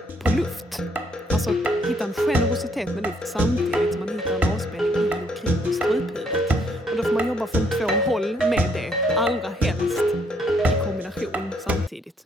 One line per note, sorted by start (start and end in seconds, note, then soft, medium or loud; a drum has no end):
0.09 djembe slap soft
0.09 djembe tone medium
0.09 shekere soft
0.26 bombo rim loud
0.26 bombo low loud
0.26 cowbell soft
0.26 djembe slap medium
0.26 high conga medium
0.26 djembe bass medium
0.26 low conga medium
0.26 shekere medium
0.43 cowbell soft
0.43 djembe slap soft
0.78 bombo rim soft
0.78 cowbell soft
0.78 djembe tone medium
0.78 high conga medium
0.96 bombo rim medium
0.96 djembe slap medium
1.13 cowbell soft
1.13 djembe slap soft
1.30 bombo low medium
1.30 cowbell medium
1.30 djembe slap soft
1.30 high conga medium
1.30 djembe bass medium
1.30 low conga medium
1.30 shekere medium
1.48 1.66 F4 medium
1.48 bombo rim soft
1.48 djembe tone medium
1.48 high conga soft
1.65 1.74 G#4 medium
1.65 bombo rim medium
1.65 cowbell soft
1.65 djembe slap medium
1.82 2.19 A#4 medium
1.82 djembe slap soft
1.82 high conga medium
1.82 shekere soft
2.00 cowbell soft
2.00 high conga soft
2.00 shekere soft
2.17 2.35 G#4 medium
2.17 djembe slap soft
2.17 djembe tone medium
2.17 shekere soft
2.35 3.18 C#5 medium
2.35 bombo rim medium
2.35 bombo low medium
2.35 cowbell soft
2.35 djembe slap medium
2.35 high conga medium
2.35 low conga medium
2.35 djembe bass medium
2.35 shekere medium
2.52 bombo rim soft
2.52 cowbell soft
2.52 djembe slap soft
2.52 shekere soft
2.87 bombo rim soft
2.87 cowbell soft
2.87 high conga medium
2.87 djembe tone medium
2.87 shekere soft
3.04 bombo rim medium
3.04 djembe slap medium
3.04 shekere soft
3.22 cowbell soft
3.22 djembe slap soft
3.39 bombo rim soft
3.39 bombo low loud
3.39 cowbell medium
3.39 high conga medium
3.39 low conga medium
3.39 djembe bass medium
3.39 shekere medium
3.56 3.73 F4 medium
3.56 djembe tone medium
3.56 high conga soft
3.56 shekere soft
3.73 4.16 G#4 medium
3.73 bombo rim medium
3.73 cowbell soft
3.73 djembe slap medium
3.91 high conga medium
4.08 cowbell medium
4.08 high conga soft
4.18 4.25 C#5 medium
4.25 4.79 A#4 medium
4.25 djembe slap soft
4.25 djembe tone medium
4.25 shekere soft
4.42 bombo rim loud
4.42 bombo low medium
4.42 cowbell soft
4.42 djembe slap medium
4.42 high conga medium
4.42 djembe bass medium
4.42 low conga medium
4.42 shekere medium
4.60 cowbell soft
4.60 djembe slap soft
4.79 4.87 G#4 medium
4.94 5.32 G#4 medium
4.94 bombo rim soft
4.94 cowbell medium
4.94 djembe tone medium
4.94 high conga medium
5.12 bombo rim medium
5.12 djembe slap medium
5.29 cowbell medium
5.29 djembe slap soft
5.46 bombo rim soft
5.46 bombo low medium
5.46 cowbell medium
5.46 high conga medium
5.46 djembe bass medium
5.46 low conga medium
5.46 shekere medium
5.64 5.82 F4 medium
5.64 djembe tone medium
5.64 high conga soft
5.64 shekere soft
5.81 6.15 G#4 medium
5.81 bombo rim medium
5.81 cowbell soft
5.81 djembe slap medium
6.00 high conga medium
6.16 cowbell medium
6.16 high conga soft
6.26 6.33 C#5 medium
6.33 6.66 A#4 medium
6.33 djembe slap soft
6.33 djembe tone medium
6.33 shekere soft
6.50 bombo rim medium
6.50 bombo low loud
6.50 cowbell soft
6.50 djembe slap medium
6.50 high conga medium
6.50 djembe bass medium
6.50 low conga medium
6.50 shekere medium
6.68 cowbell soft
6.68 djembe slap soft
6.87 6.94 A#4 medium
7.02 7.40 G#4 medium
7.02 bombo rim soft
7.02 cowbell soft
7.02 high conga medium
7.02 djembe tone medium
7.19 bombo rim medium
7.19 djembe slap medium
7.37 cowbell soft
7.37 djembe slap soft
7.54 bombo rim soft
7.54 bombo low medium
7.54 cowbell medium
7.54 high conga medium
7.54 djembe bass medium
7.54 low conga medium
7.54 shekere medium
7.71 7.79 A#4 medium
7.71 high conga soft
7.71 shekere soft
7.88 8.42 C#5 loud
7.88 bombo rim loud
7.88 cowbell soft
7.88 djembe slap medium
8.06 high conga medium
8.23 cowbell soft
8.23 high conga soft
8.39 8.94 D#5 loud
8.39 djembe slap soft
8.39 djembe tone medium
8.39 shekere soft
8.57 bombo rim loud
8.57 bombo low loud
8.57 cowbell soft
8.57 djembe slap medium
8.57 high conga medium
8.57 djembe bass medium
8.57 low conga medium
8.57 shekere medium
8.75 cowbell soft
8.75 djembe slap soft
8.92 9.03 C#5 loud
9.03 9.10 D#5 medium
9.09 9.46 C#5 loud
9.09 bombo rim soft
9.09 cowbell soft
9.09 djembe tone medium
9.09 high conga medium
9.27 bombo rim loud
9.27 djembe slap medium
9.44 cowbell soft
9.44 djembe slap soft
9.61 bombo low loud
9.61 cowbell medium
9.61 high conga medium
9.61 low conga medium
9.61 djembe bass medium
9.61 shekere soft
9.79 9.90 F4 medium
9.79 bombo rim soft
9.79 djembe slap soft
9.79 high conga soft
9.79 djembe tone medium
9.79 shekere soft
9.90 9.97 A#4 medium
9.96 10.41 G#4 medium
9.96 cowbell soft
9.96 djembe slap medium
9.96 shekere soft
10.13 bombo rim soft
10.13 high conga medium
10.30 bombo rim soft
10.30 cowbell soft
10.30 djembe slap soft
10.40 10.48 A#4 medium
10.47 10.52 G#4 medium
10.47 bombo rim soft
10.47 djembe slap soft
10.47 high conga soft
10.47 djembe tone medium
10.59 10.65 D#5 medium
10.65 11.30 C#5 medium
10.65 bombo rim medium
10.65 bombo low loud
10.65 cowbell soft
10.65 djembe slap medium
10.65 high conga medium
10.65 low conga medium
10.65 djembe bass medium
10.65 shekere medium
10.82 cowbell soft
10.82 high conga soft
11.00 djembe slap soft
11.00 high conga soft
11.00 shekere soft
11.17 cowbell soft
11.17 djembe tone medium
11.17 high conga medium
11.17 shekere soft
11.34 bombo rim loud
11.34 djembe slap medium
11.51 bombo rim soft
11.51 cowbell soft
11.51 djembe slap soft
11.69 bombo rim soft
11.69 bombo low loud
11.69 cowbell medium
11.69 djembe slap loud
11.69 high conga medium
11.69 low conga medium
11.69 djembe bass medium
11.69 shekere medium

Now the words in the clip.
på luft. Alltså att hitta en generositet med luft samtidigt som man hittar en avspänning i och kring struphuvudet. Och då får man jobba från två håll med det, allra helst i kombination samtidigt.